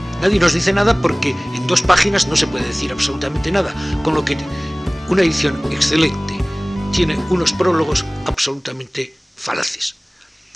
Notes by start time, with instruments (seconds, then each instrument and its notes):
Already playing: picked electric bass A#1, overdriven electric guitar E3 B3 D4 G4, lead electric guitar C#5
0.31 picked electric bass B1, overdriven electric guitar B2, lead electric guitar D5, kick, open hi-hat
0.70 picked electric bass B1, overdriven electric guitar A3, open hi-hat
0.90 kick
1.07 picked electric bass F#2, overdriven electric guitar D4, lead electric guitar B4, snare, open hi-hat
1.46 picked electric bass B2, overdriven electric guitar F#4, open hi-hat
1.83 picked electric bass B1, overdriven electric guitar A3, lead electric guitar A4, kick, open hi-hat
2.22 picked electric bass B1, overdriven electric guitar D4, open hi-hat
2.59 picked electric bass C#2, overdriven electric guitar F#3, lead electric guitar C#5, snare, open hi-hat
2.97 picked electric bass D2, overdriven electric guitar D3, open hi-hat
3.35 picked electric bass D2, overdriven electric guitar D3, lead electric guitar A4, kick, open hi-hat
3.74 picked electric bass D2, overdriven electric guitar A3, open hi-hat
3.93 kick
4.12 picked electric bass D2, overdriven electric guitar C#4, snare, open hi-hat
4.47 picked electric bass D2, overdriven electric guitar F#4, lead electric guitar C#5, open hi-hat
4.86 picked electric bass D2, overdriven electric guitar A3, lead electric guitar D5, kick, open hi-hat
5.25 picked electric bass D2, overdriven electric guitar C#4, open hi-hat
5.63 picked electric bass D2, overdriven electric guitar D3, lead electric guitar C#5, snare, open hi-hat
6.01 picked electric bass G1, overdriven electric guitar G3, lead electric guitar B4, open hi-hat
6.38 picked electric bass G1, overdriven electric guitar G3, lead electric guitar C#5, kick, open hi-hat
6.76 picked electric bass G1, overdriven electric guitar B3, lead electric guitar B4, open hi-hat
6.97 kick
7.13 picked electric bass D2, overdriven electric guitar D4, open hi-hat
7.17 snare
7.53 picked electric bass G2, overdriven electric guitar F#4, lead electric guitar A4, open hi-hat
7.90 picked electric bass G1, overdriven electric guitar B3, lead electric guitar G4, kick, open hi-hat
8.29 picked electric bass G1, overdriven electric guitar D4, kick, open hi-hat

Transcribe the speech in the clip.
Nadie nos dice nada porque en dos páginas no se puede decir absolutamente nada, con lo que una edición excelente tiene unos prólogos absolutamente falaces.